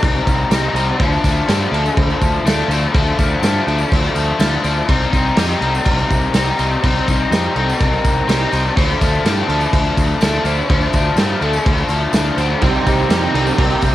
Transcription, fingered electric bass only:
0, 0, Header, 1, 2, 480
1, 0, Start_track
1, 0, Tempo, 485437
1, 984, Time_signature, 4, 2, 24, 8
1, 8665, Tempo, 481541
1, 13833, End_track
2, 0, Start_track
2, 0, Title_t, "Fingered electric bass"
2, 0, Program_c, 0, 33
2, 30, Note_on_c, 0, 36, 107
2, 190, Note_off_c, 0, 36, 0
2, 263, Note_on_c, 0, 36, 81
2, 425, Note_off_c, 0, 36, 0
2, 500, Note_on_c, 0, 36, 88
2, 663, Note_off_c, 0, 36, 0
2, 726, Note_on_c, 0, 36, 106
2, 894, Note_off_c, 0, 36, 0
2, 989, Note_on_c, 0, 38, 98
2, 1149, Note_off_c, 0, 38, 0
2, 1226, Note_on_c, 0, 38, 98
2, 1387, Note_off_c, 0, 38, 0
2, 1465, Note_on_c, 0, 43, 94
2, 1627, Note_off_c, 0, 43, 0
2, 1696, Note_on_c, 0, 38, 83
2, 1861, Note_off_c, 0, 38, 0
2, 1946, Note_on_c, 0, 38, 97
2, 2107, Note_off_c, 0, 38, 0
2, 2189, Note_on_c, 0, 38, 93
2, 2350, Note_off_c, 0, 38, 0
2, 2419, Note_on_c, 0, 38, 89
2, 2583, Note_off_c, 0, 38, 0
2, 2651, Note_on_c, 0, 38, 99
2, 2817, Note_off_c, 0, 38, 0
2, 2911, Note_on_c, 0, 38, 108
2, 3071, Note_off_c, 0, 38, 0
2, 3149, Note_on_c, 0, 38, 105
2, 3310, Note_off_c, 0, 38, 0
2, 3384, Note_on_c, 0, 43, 102
2, 3547, Note_off_c, 0, 43, 0
2, 3628, Note_on_c, 0, 38, 90
2, 3789, Note_off_c, 0, 38, 0
2, 3871, Note_on_c, 0, 38, 91
2, 4031, Note_off_c, 0, 38, 0
2, 4100, Note_on_c, 0, 38, 77
2, 4264, Note_off_c, 0, 38, 0
2, 4343, Note_on_c, 0, 38, 84
2, 4506, Note_off_c, 0, 38, 0
2, 4591, Note_on_c, 0, 38, 96
2, 4751, Note_off_c, 0, 38, 0
2, 4827, Note_on_c, 0, 36, 92
2, 4989, Note_off_c, 0, 36, 0
2, 5070, Note_on_c, 0, 36, 105
2, 5231, Note_off_c, 0, 36, 0
2, 5310, Note_on_c, 0, 41, 95
2, 5471, Note_off_c, 0, 41, 0
2, 5546, Note_on_c, 0, 36, 88
2, 5708, Note_off_c, 0, 36, 0
2, 5792, Note_on_c, 0, 36, 85
2, 5952, Note_off_c, 0, 36, 0
2, 6039, Note_on_c, 0, 36, 84
2, 6196, Note_off_c, 0, 36, 0
2, 6263, Note_on_c, 0, 36, 94
2, 6426, Note_off_c, 0, 36, 0
2, 6514, Note_on_c, 0, 36, 99
2, 6673, Note_off_c, 0, 36, 0
2, 6759, Note_on_c, 0, 36, 102
2, 6916, Note_off_c, 0, 36, 0
2, 7003, Note_on_c, 0, 36, 98
2, 7159, Note_off_c, 0, 36, 0
2, 7223, Note_on_c, 0, 41, 87
2, 7386, Note_off_c, 0, 41, 0
2, 7469, Note_on_c, 0, 36, 92
2, 7629, Note_off_c, 0, 36, 0
2, 7719, Note_on_c, 0, 36, 93
2, 7876, Note_off_c, 0, 36, 0
2, 7954, Note_on_c, 0, 36, 76
2, 8112, Note_off_c, 0, 36, 0
2, 8182, Note_on_c, 0, 36, 85
2, 8344, Note_off_c, 0, 36, 0
2, 8431, Note_on_c, 0, 36, 106
2, 8590, Note_off_c, 0, 36, 0
2, 8671, Note_on_c, 0, 38, 98
2, 8830, Note_off_c, 0, 38, 0
2, 8911, Note_on_c, 0, 38, 105
2, 9071, Note_off_c, 0, 38, 0
2, 9148, Note_on_c, 0, 43, 95
2, 9309, Note_off_c, 0, 43, 0
2, 9385, Note_on_c, 0, 38, 96
2, 9547, Note_off_c, 0, 38, 0
2, 9627, Note_on_c, 0, 38, 95
2, 9788, Note_off_c, 0, 38, 0
2, 9870, Note_on_c, 0, 38, 90
2, 10030, Note_off_c, 0, 38, 0
2, 10112, Note_on_c, 0, 38, 90
2, 10272, Note_off_c, 0, 38, 0
2, 10337, Note_on_c, 0, 38, 101
2, 10502, Note_off_c, 0, 38, 0
2, 10591, Note_on_c, 0, 38, 94
2, 10751, Note_off_c, 0, 38, 0
2, 10830, Note_on_c, 0, 38, 104
2, 10990, Note_off_c, 0, 38, 0
2, 11052, Note_on_c, 0, 43, 92
2, 11219, Note_off_c, 0, 43, 0
2, 11302, Note_on_c, 0, 38, 82
2, 11465, Note_off_c, 0, 38, 0
2, 11553, Note_on_c, 0, 38, 93
2, 11713, Note_off_c, 0, 38, 0
2, 11783, Note_on_c, 0, 38, 88
2, 11946, Note_off_c, 0, 38, 0
2, 12020, Note_on_c, 0, 38, 88
2, 12183, Note_off_c, 0, 38, 0
2, 12258, Note_on_c, 0, 38, 99
2, 12422, Note_off_c, 0, 38, 0
2, 12506, Note_on_c, 0, 36, 107
2, 12667, Note_off_c, 0, 36, 0
2, 12753, Note_on_c, 0, 36, 100
2, 12911, Note_off_c, 0, 36, 0
2, 12981, Note_on_c, 0, 41, 99
2, 13143, Note_off_c, 0, 41, 0
2, 13227, Note_on_c, 0, 36, 88
2, 13387, Note_off_c, 0, 36, 0
2, 13468, Note_on_c, 0, 36, 91
2, 13628, Note_off_c, 0, 36, 0
2, 13711, Note_on_c, 0, 36, 83
2, 13833, Note_off_c, 0, 36, 0
2, 13833, End_track
0, 0, End_of_file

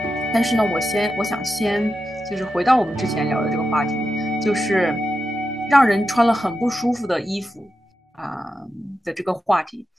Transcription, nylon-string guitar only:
0, 0, Header, 1, 2, 480
1, 0, Start_track
1, 0, Key_signature, 2, "major"
1, 0, Tempo, 1005025
1, 261, Tempo, 1129944
1, 741, Tempo, 1268499
1, 1223, Time_signature, 3, 2, 24, 8
1, 1701, Tempo, 1242236
1, 2661, Tempo, 1321586
1, 3588, End_track
2, 0, Start_track
2, 0, Title_t, "Nylon-string guitar"
2, 0, Program_c, 0, 24
2, 0, Note_on_c, 0, 38, 66
2, 14, Note_on_c, 0, 57, 47
2, 18, Note_on_c, 0, 62, 47
2, 20, Note_on_c, 0, 66, 52
2, 259, Note_off_c, 0, 57, 0
2, 261, Note_on_c, 0, 57, 46
2, 736, Note_off_c, 0, 66, 0
2, 738, Note_on_c, 0, 66, 47
2, 1190, Note_off_c, 0, 38, 0
2, 1194, Note_on_c, 0, 38, 49
2, 1218, Note_on_c, 0, 45, 52
2, 1232, Note_on_c, 0, 50, 58
2, 1247, Note_off_c, 0, 57, 0
2, 1249, Note_on_c, 0, 57, 57
2, 1256, Note_off_c, 0, 62, 0
2, 1258, Note_on_c, 0, 62, 58
2, 1272, Note_off_c, 0, 66, 0
2, 1274, Note_on_c, 0, 66, 55
2, 2683, Note_off_c, 0, 38, 0
2, 2706, Note_off_c, 0, 45, 0
2, 2719, Note_off_c, 0, 50, 0
2, 2735, Note_off_c, 0, 57, 0
2, 2744, Note_off_c, 0, 62, 0
2, 2759, Note_off_c, 0, 66, 0
2, 3588, End_track
0, 0, End_of_file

